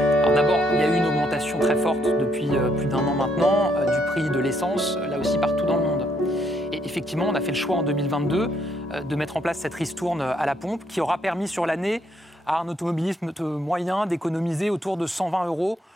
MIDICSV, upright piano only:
0, 0, Header, 1, 2, 480
1, 0, Start_track
1, 0, Key_signature, 2, "major"
1, 0, Tempo, 888889
1, 1351, Time_signature, 6, 3, 24, 8
1, 2316, Tempo, 943396
1, 3276, Tempo, 1010101
1, 3756, Tempo, 1073345
1, 4236, Tempo, 1102941
1, 6171, End_track
2, 0, Start_track
2, 0, Title_t, "Upright piano"
2, 0, Program_c, 0, 0
2, 0, Note_on_c, 0, 38, 55
2, 0, Note_on_c, 0, 50, 53
2, 0, Note_on_c, 0, 57, 64
2, 0, Note_on_c, 0, 66, 56
2, 0, Note_on_c, 0, 74, 74
2, 31, Control_c, 0, 64, 127
2, 97, Note_off_c, 0, 57, 0
2, 98, Note_off_c, 0, 66, 0
2, 100, Note_off_c, 0, 74, 0
2, 136, Note_on_c, 0, 57, 61
2, 143, Note_on_c, 0, 66, 54
2, 148, Note_on_c, 0, 69, 66
2, 306, Note_off_c, 0, 57, 0
2, 309, Note_off_c, 0, 66, 0
2, 312, Note_off_c, 0, 69, 0
2, 375, Note_on_c, 0, 57, 59
2, 378, Note_on_c, 0, 66, 55
2, 381, Note_on_c, 0, 74, 61
2, 708, Note_off_c, 0, 57, 0
2, 709, Note_off_c, 0, 66, 0
2, 711, Note_off_c, 0, 74, 0
2, 859, Note_on_c, 0, 57, 65
2, 863, Note_on_c, 0, 66, 64
2, 867, Note_on_c, 0, 74, 88
2, 1027, Note_off_c, 0, 57, 0
2, 1030, Note_off_c, 0, 66, 0
2, 1032, Note_off_c, 0, 74, 0
2, 1099, Note_on_c, 0, 57, 66
2, 1106, Note_on_c, 0, 66, 66
2, 1108, Note_on_c, 0, 74, 72
2, 1321, Note_off_c, 0, 38, 0
2, 1321, Note_off_c, 0, 50, 0
2, 1343, Note_on_c, 0, 54, 64
2, 1344, Note_off_c, 0, 57, 0
2, 1346, Note_on_c, 0, 50, 57
2, 1346, Note_on_c, 0, 62, 60
2, 1347, Note_on_c, 0, 38, 52
2, 1348, Note_off_c, 0, 66, 0
2, 1349, Note_off_c, 0, 74, 0
2, 1354, Note_on_c, 0, 73, 77
2, 1358, Control_c, 0, 64, 0
2, 1462, Control_c, 0, 64, 127
2, 1538, Note_off_c, 0, 54, 0
2, 1539, Note_off_c, 0, 62, 0
2, 1543, Note_off_c, 0, 73, 0
2, 1581, Note_on_c, 0, 54, 50
2, 1586, Note_on_c, 0, 62, 49
2, 1593, Note_on_c, 0, 73, 53
2, 1748, Note_off_c, 0, 54, 0
2, 1750, Note_off_c, 0, 62, 0
2, 1754, Note_off_c, 0, 73, 0
2, 1820, Note_on_c, 0, 54, 50
2, 1825, Note_on_c, 0, 62, 44
2, 1829, Note_on_c, 0, 74, 55
2, 2152, Note_off_c, 0, 54, 0
2, 2155, Note_off_c, 0, 62, 0
2, 2157, Note_off_c, 0, 74, 0
2, 2306, Note_on_c, 0, 54, 53
2, 2309, Note_on_c, 0, 62, 47
2, 2313, Note_on_c, 0, 73, 60
2, 2469, Note_off_c, 0, 54, 0
2, 2470, Note_off_c, 0, 62, 0
2, 2473, Note_off_c, 0, 73, 0
2, 2540, Note_on_c, 0, 54, 52
2, 2543, Note_on_c, 0, 62, 46
2, 2549, Note_on_c, 0, 73, 60
2, 2765, Note_off_c, 0, 50, 0
2, 2766, Note_off_c, 0, 38, 0
2, 2780, Note_on_c, 0, 38, 45
2, 2780, Note_on_c, 0, 50, 40
2, 2866, Note_off_c, 0, 54, 0
2, 2868, Note_off_c, 0, 62, 0
2, 2870, Note_off_c, 0, 73, 0
2, 3017, Note_on_c, 0, 54, 54
2, 3019, Note_on_c, 0, 62, 47
2, 3025, Note_on_c, 0, 76, 49
2, 3190, Note_off_c, 0, 54, 0
2, 3191, Note_off_c, 0, 62, 0
2, 3193, Note_off_c, 0, 76, 0
2, 3275, Note_on_c, 0, 54, 42
2, 3280, Note_on_c, 0, 62, 44
2, 3283, Note_on_c, 0, 66, 55
2, 3597, Note_off_c, 0, 54, 0
2, 3600, Note_off_c, 0, 62, 0
2, 3601, Note_off_c, 0, 66, 0
2, 3752, Note_on_c, 0, 54, 55
2, 3755, Note_on_c, 0, 62, 53
2, 3758, Note_on_c, 0, 73, 63
2, 3913, Note_off_c, 0, 54, 0
2, 3914, Note_off_c, 0, 62, 0
2, 3916, Note_off_c, 0, 73, 0
2, 3991, Note_on_c, 0, 54, 51
2, 3994, Note_on_c, 0, 62, 49
2, 3994, Note_on_c, 0, 73, 53
2, 4215, Note_off_c, 0, 50, 0
2, 4215, Note_off_c, 0, 54, 0
2, 4216, Note_off_c, 0, 38, 0
2, 4222, Note_on_c, 0, 54, 45
2, 4227, Note_off_c, 0, 62, 0
2, 4234, Note_on_c, 0, 62, 41
2, 4237, Note_on_c, 0, 38, 44
2, 4238, Note_off_c, 0, 73, 0
2, 4242, Control_c, 0, 64, 0
2, 4247, Note_on_c, 0, 73, 48
2, 4325, Control_c, 0, 64, 127
2, 5604, Note_off_c, 0, 54, 0
2, 5615, Note_off_c, 0, 62, 0
2, 5618, Note_off_c, 0, 38, 0
2, 5629, Note_off_c, 0, 73, 0
2, 6171, End_track
0, 0, End_of_file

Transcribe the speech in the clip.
Alors d'abord, il y a eu une augmentation très forte depuis plus d'un an maintenant du prix de l'essence, là aussi partout dans le monde. Et effectivement, on a fait le choix en 2022 euh, de mettre en place cette ristourne à la pompe qui aura permis sur l'année à un automobilisme moyen d'économiser autour de 120 euros